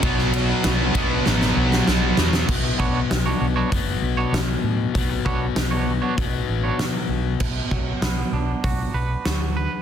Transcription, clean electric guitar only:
X:1
M:4/4
L:1/16
Q:1/4=98
K:Bm
V:1 name="Clean electric guitar"
z16 | z2 [B,DFc] z2 [B,DFc] z [B,DFc] z3 [B,DFc] z4 | z2 [B,DFc] z2 [B,DFc] z [B,DFc] z3 [B,DFc] z4 | B,,2 F,2 B,2 D2 F2 B2 F2 B2 |]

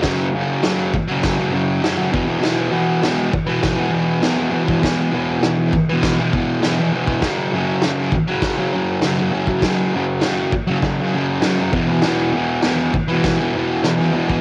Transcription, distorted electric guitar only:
X:1
M:4/4
L:1/16
Q:1/4=100
K:Emix
V:1 name="Distorted electric guitar" clef=bass
[F,,C,F,]2 [F,,C,F,]2 [F,,C,F,]3 [C,F,]2 [C,F,] [F,,C,F,]2 [F,,C,F,] [C,F,] [E,,B,,E,] [B,,E,] | [E,,B,,E,]2 [E,,B,,E,]2 [E,,B,,E,]3 [B,,E,]2 [B,,E,] [E,,B,,E,]2 [E,,B,,E,] [B,,E,] [E,,B,,E,] [B,,E,] | [E,,B,,E,]2 [E,,B,,E,]2 [E,,B,,E,]3 [B,,E,]2 [B,,E,] [E,,B,,E,]2 [E,,B,,E,] [B,,E,] [E,,B,,E,] [B,,E,] | [F,,C,F,]2 [F,,C,F,]2 [F,,C,F,]3 [C,F,]2 [C,F,] [F,,C,F,]2 [F,,C,F,] [C,F,] [F,,C,F,] [C,F,] |
[F,,C,F,]2 [F,,C,F,]2 [F,,C,F,]3 [C,F,]2 [C,F,] [F,,C,F,]2 [F,,C,F,] [C,F,] [E,,B,,E,] [B,,E,] | [E,,B,,E,]2 [E,,B,,E,]2 [E,,B,,E,]3 [B,,E,]2 [B,,E,] [E,,B,,E,]2 [E,,B,,E,] [B,,E,] [E,,B,,E,] [B,,E,] |]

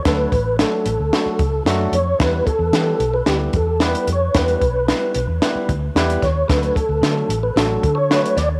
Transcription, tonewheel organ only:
X:1
M:4/4
L:1/16
Q:1/4=112
K:D
V:1 name="Tonewheel organ"
B4 A8 z2 c2 | B2 A4- A B G2 A2 B2 c2 | B4 z8 z2 c2 | B2 A4- A B A3 c3 d2 |]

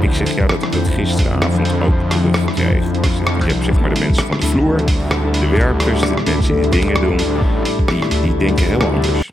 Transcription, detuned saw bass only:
X:1
M:4/4
L:1/8
Q:"Swing 16ths" 1/4=130
K:Dm
V:1 name="Detuned saw bass" clef=bass
D,, z2 F,,4- F,,- | F,,2 z F,,4 C,, | A,,, z2 D,,4- D,,- | D,,2 z D,,4- D,, |
A,,, z2 D,,4- D,, |]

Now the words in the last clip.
Ik zeg jou dat ik dat gisteravond ook terugkreeg. Dus je hebt zeg maar de mensen van de vloer... de werkers, de, mensen die dingen doen... Die, die denken heel anders.